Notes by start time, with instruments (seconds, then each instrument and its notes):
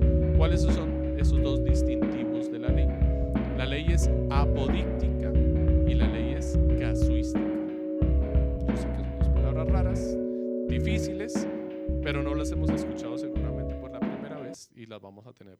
0.00 fingered electric bass D#2, vibraphone D#4 F#4 C#5, kick, closed hi-hat
0.21 snare
0.35 kick, closed hi-hat
0.54 fingered electric bass C#2, kick
0.69 snare, closed hi-hat
0.89 closed hi-hat
1.04 closed hi-hat
1.21 fingered electric bass D#2, kick
1.34 fingered electric bass A#1, vibraphone D#4 F#4 C#5, closed hi-hat
1.67 vibraphone D#4 F#4 C#5, kick, closed hi-hat
2.02 snare, closed hi-hat
2.35 closed hi-hat
2.64 vibraphone C#4 G#4 B4 D#5 E5
2.69 fingered electric bass C#2, kick, closed hi-hat
2.88 snare
3.02 kick, closed hi-hat
3.21 fingered electric bass B1
3.35 snare, closed hi-hat
3.55 closed hi-hat
3.70 closed hi-hat
3.88 fingered electric bass C#2, kick
3.99 fingered electric bass B1, vibraphone B3 F#4 A4 C#5 D5, closed hi-hat
4.34 fingered electric bass A1, vibraphone B3 F#4 A4 C#5 D5, kick, closed hi-hat
4.55 snare
4.68 fingered electric bass B1, snare, closed hi-hat
5.02 fingered electric bass C#2, closed hi-hat
5.33 fingered electric bass D#2, vibraphone D#4 F#4 C#5, kick, closed hi-hat
5.54 snare
5.68 kick, closed hi-hat
5.87 fingered electric bass C#2, kick
6.02 snare, closed hi-hat
6.22 closed hi-hat
6.37 closed hi-hat
6.54 fingered electric bass D#2, kick
6.67 fingered electric bass A#1, vibraphone D#4 F#4 C#5, closed hi-hat
7.00 vibraphone D#4 F#4 C#5, kick, closed hi-hat
7.35 snare, closed hi-hat
7.68 closed hi-hat
7.97 vibraphone C#4 G#4 B4 D#5 E5
8.02 fingered electric bass C#2, kick, closed hi-hat
8.21 snare
8.35 kick, closed hi-hat
8.55 fingered electric bass B1
8.68 snare, closed hi-hat
9.04 closed hi-hat
9.21 fingered electric bass C#2, kick
9.33 fingered electric bass B1, vibraphone B3 F#4 A4 C#5 D5, closed hi-hat
9.68 fingered electric bass A1, vibraphone B3 F#4 A4 C#5 D5, kick, closed hi-hat
9.88 snare
10.66 fingered electric bass D#2, vibraphone D#4 F#4 C#5, closed hi-hat
10.88 snare
11.03 closed hi-hat
11.35 snare, closed hi-hat
11.70 closed hi-hat
11.88 fingered electric bass C#2
12.00 vibraphone D#4 F#4 C#5, closed hi-hat
12.33 vibraphone D#4 F#4 C#5, closed hi-hat
12.55 fingered electric bass D#2, closed hi-hat
12.69 snare, closed hi-hat
13.02 closed hi-hat
13.31 vibraphone C#4 G#4 B4 D#5 E5
13.36 fingered electric bass C#2, closed hi-hat
13.70 closed hi-hat
14.02 snare, closed hi-hat
14.37 closed hi-hat